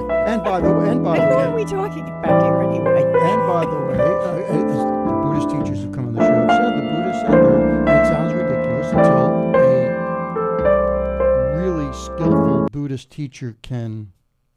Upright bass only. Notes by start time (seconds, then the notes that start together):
Already playing: B1
0.59 E2
2.25 A1
3.66 muted upright bass stroke
3.94 E1
5.05 G1
5.33 F1
5.60 G1
7.27 C2
8.09 E2
8.92 F2
10.59 C2
12.24 F#1